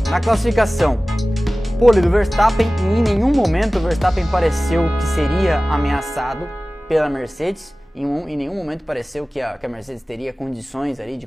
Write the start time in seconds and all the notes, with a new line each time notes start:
Already playing: A3 G#4 C#5
0.05 E2 A3 C#4 E4 G#4, tambourine
0.23 A3 C#4 E4 G#4, cross-stick, closed hi-hat
0.33 A1, snare
0.51 E1, closed hi-hat
0.79 A3 C#4 E4 G#4, kick, closed hi-hat
1.07 A1 A3 C#4 E4 G#4, closed hi-hat
1.19 tambourine
1.36 closed hi-hat
1.47 E1, snare
1.65 closed hi-hat
1.93 C#2, closed hi-hat
2.03 kick
2.21 cross-stick
2.31 E1 A3 C#4 E4 G#4, tambourine
2.49 A3 C#4 E4 G#4, cross-stick, closed hi-hat
2.60 E2, snare
2.78 closed hi-hat
3.06 A1 A3 C#4 E4 G#4, kick, closed hi-hat
3.16 kick
3.34 snare, closed hi-hat
3.45 kick, tambourine
3.63 closed hi-hat
3.73 A1, snare
3.91 closed hi-hat
4.01 C#2 B3 C#4 E4 G#4 B4 E5, kick, crash